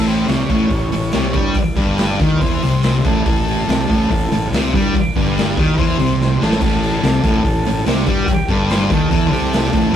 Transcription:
Already playing: fingered electric bass A1, distorted electric guitar A2
0.07 transistor combo organ G4 C5, open hi-hat
0.28 fingered electric bass C2, distorted electric guitar C3, transistor combo organ C#5, snare, open hi-hat
0.49 fingered electric bass A1, distorted electric guitar A2, kick, open hi-hat
0.70 fingered electric bass A1, distorted electric guitar A2, kick, open hi-hat
0.92 fingered electric bass A1, distorted electric guitar A2, open hi-hat
1.12 fingered electric bass C2, distorted electric guitar C3, snare, open hi-hat
1.34 fingered electric bass G2, distorted electric guitar G3, kick, open hi-hat
1.54 kick, open hi-hat
1.76 fingered electric bass G1, distorted electric guitar G2, kick, open hi-hat
1.98 snare, open hi-hat
2.20 fingered electric bass D#2, distorted electric guitar D#3, kick, open hi-hat
2.37 transistor combo organ B4 C5
2.41 fingered electric bass E2, distorted electric guitar E3, kick, open hi-hat
2.63 fingered electric bass C2, distorted electric guitar C3, open hi-hat
2.83 transistor combo organ C5, snare, open hi-hat
2.95 snare
3.05 fingered electric bass A1, distorted electric guitar A2, transistor combo organ A4, kick, open hi-hat
3.26 fingered electric bass A1, distorted electric guitar A2, transistor combo organ A4, kick, open hi-hat
3.48 open hi-hat
3.67 fingered electric bass C2, distorted electric guitar C3, snare, open hi-hat
3.89 fingered electric bass A1, distorted electric guitar A2, kick, open hi-hat
4.11 fingered electric bass A1, distorted electric guitar A2, kick, open hi-hat
4.30 fingered electric bass A1, distorted electric guitar A2, open hi-hat
4.50 fingered electric bass C2, distorted electric guitar C3, open hi-hat
4.54 snare
4.73 fingered electric bass G2, distorted electric guitar G3, kick, open hi-hat
4.95 kick, open hi-hat
5.16 fingered electric bass G1, distorted electric guitar G2, kick, open hi-hat
5.38 snare, open hi-hat
5.57 fingered electric bass D#2, distorted electric guitar D#3, kick, open hi-hat
5.74 distorted electric guitar E3, transistor combo organ B4
5.78 fingered electric bass E2, transistor combo organ C5, kick, open hi-hat
5.98 fingered electric bass C2, distorted electric guitar C3, open hi-hat
6.21 transistor combo organ C5, snare
6.41 fingered electric bass A1, distorted electric guitar A2, transistor combo organ A4, snare
6.52 snare
6.61 fingered electric bass A1, distorted electric guitar A2, transistor combo organ A4, kick, crash
6.83 snare, open hi-hat
7.03 fingered electric bass C2, distorted electric guitar C3, snare, open hi-hat
7.24 fingered electric bass A1, distorted electric guitar A2, kick, open hi-hat
7.44 fingered electric bass A1, distorted electric guitar A2, kick, open hi-hat
7.65 fingered electric bass A1, distorted electric guitar A2, open hi-hat
7.86 fingered electric bass C2, distorted electric guitar C3, snare, open hi-hat
7.98 snare
8.07 fingered electric bass G2, distorted electric guitar G3, kick, open hi-hat
8.25 transistor combo organ F#4, kick, open hi-hat
8.30 transistor combo organ G4
8.48 fingered electric bass G1, distorted electric guitar G2, transistor combo organ A4, kick, open hi-hat
8.70 transistor combo organ C5, snare, open hi-hat
8.90 fingered electric bass D#2, distorted electric guitar D#3, transistor combo organ A4, kick, open hi-hat
9.11 fingered electric bass E2, distorted electric guitar E3, kick, open hi-hat
9.32 fingered electric bass C2, distorted electric guitar C3, open hi-hat
9.53 snare, open hi-hat
9.65 snare
9.73 fingered electric bass A1, distorted electric guitar A2, kick, open hi-hat

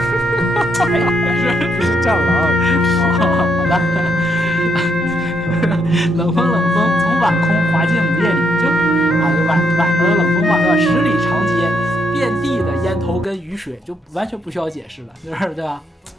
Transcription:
Already playing: harp A#1, oboe A#4
0.40 harp F3
0.87 harp F4, oboe G#4
1.36 harp C#4
1.80 harp F2, oboe A#4
2.27 harp F3
2.73 harp F4
3.18 harp C#4, oboe C#5
3.65 harp A1, oboe C5
4.13 harp F3
4.58 harp F4
5.01 harp C4
5.46 harp A1
5.91 harp F3
6.36 harp F4, oboe C#5
6.82 harp C4
7.28 harp A1, oboe C5
7.74 harp F3
8.19 harp F4, oboe A#4
8.66 harp D#4
9.10 harp A1, oboe C5
9.55 harp F3
10.00 harp F4
10.42 harp D#4, oboe D#5
10.86 harp A#1, oboe C#5
11.32 harp A#3
11.74 harp F4
12.17 harp C#4
12.59 harp F2
13.03 harp A#3

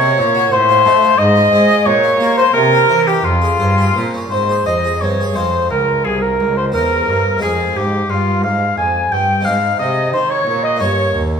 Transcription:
Already playing: harpsichord C3, cello C3, oboe C#5, flute C#5
0.01 harpsichord C4
0.18 harpsichord A#2 A#3, cello A#2
0.35 harpsichord F#4
0.51 harpsichord A2, cello A2, flute C5, oboe C5
0.69 harpsichord F4
0.85 harpsichord A3 D#4, cello A3
1.02 harpsichord F4
1.18 harpsichord G#2, cello G#2, flute D#5, oboe D#5
1.36 harpsichord F4
1.52 cello G#3, harpsichord G#3 C4
1.69 harpsichord F4
1.85 harpsichord A#2, cello A#2, flute C#5, oboe C#5
2.04 harpsichord F4
2.20 cello A#3, harpsichord A#3 G4
2.36 harpsichord F4, flute C5, oboe C5
2.53 cello C3, harpsichord C3, flute A#4, oboe A#4
2.73 harpsichord G4
2.89 harpsichord E3 C5, cello E3
3.07 oboe G4, flute G4, harpsichord G4
3.24 cello F2, harpsichord F2, flute F4, oboe F4
3.42 harpsichord G#4
3.60 harpsichord G2 C5, cello G2
3.78 harpsichord G#4
3.96 harpsichord A#2 C4, cello A#2
4.14 harpsichord C#4
4.30 cello G#2, harpsichord G#2 C4, oboe C5, flute C5
4.49 harpsichord G#4
4.66 cello F2, harpsichord F2 C5, oboe D#5, flute D#5
4.84 harpsichord G#4
5.01 cello G2, harpsichord G2 C4, oboe C#5, flute C#5
5.21 harpsichord G#4
5.32 harpsichord G#3 C4 F4, oboe C5, flute C5
5.37 cello F2, harpsichord F2
5.70 harpsichord C#2, cello C#2, oboe A#4, flute A#4
6.04 cello C2, harpsichord C2, oboe G#4, flute G#4
6.21 flute A#4, oboe A#4
6.39 cello C#2, harpsichord C#2
6.56 flute C5, oboe C5
6.72 cello E2, harpsichord E2 C4 G4, flute A#4, oboe A#4
7.07 cello G2, harpsichord G2
7.38 cello F2, harpsichord G#3 C4 F4
7.42 harpsichord F2, flute G#4, oboe G#4
7.75 cello G#2, harpsichord G#2, flute G4, oboe G4
8.08 cello G2, harpsichord G2, flute F4, oboe F4
8.43 cello G#2, harpsichord G#2, flute F5, oboe F5
8.77 cello F2, harpsichord F2, flute G#5, oboe G#5
9.11 cello G2, harpsichord G2, flute G5, oboe G5
9.41 harpsichord G#3 C4 D#4, oboe F5
9.45 harpsichord G#2, cello G#2, flute F5
9.79 cello C3, harpsichord C3, flute D#5, oboe D#5
10.12 cello D#3, harpsichord D#3, flute C5, oboe C5
10.29 flute C#5, oboe C#5
10.47 cello A#2, harpsichord A#2
10.63 flute D#5, oboe D#5
10.77 cello G2, harpsichord G2 A#3 D#4, flute C#5, oboe C#5
11.13 cello D#2, harpsichord D#2

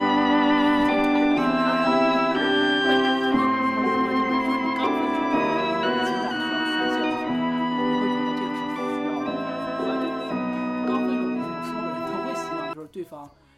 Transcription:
Already playing: grand piano G2 B3 D4 G4, cello B3, viola D4, violin B5
0.87 grand piano B3 D4 G4, cello D4, violin D6
1.36 grand piano E2, viola C4, cello E4, violin E6
1.84 grand piano C4 E4 G4, viola E4
2.35 viola D4, cello G4, violin G6
2.84 grand piano C4 E4 G4, viola C4
3.34 grand piano A2, cello C4, violin C6
3.83 grand piano C4 F#4 A4
4.33 viola E4
4.83 grand piano C4 F#4 A4, cello D4, violin D6
5.33 grand piano D#2, cello D#4, violin D#6
5.58 cello E4, violin E6
5.83 grand piano B3 F#4 B4, cello F#4, violin F#6
6.07 cello G4, violin G6
6.31 viola D#4, cello F#4, violin F#6
6.79 grand piano B3 F#4 B4
7.03 cello D#4, violin D#6
7.27 grand piano E2, cello B3, viola E4, violin B5
7.77 grand piano B3 G4 B4, viola D4
8.76 grand piano B3 G4 B4, cello D4, violin D6
9.26 grand piano A1, viola C4, cello E4, violin E6
9.78 grand piano C4 F#4 A4
10.30 grand piano B1, viola B3, cello D#4, violin D#6
10.84 grand piano B3 F#4 A4, viola F#4
11.41 grand piano E2, cello E4, viola E4, violin E6
12.02 grand piano B3 E4 G4

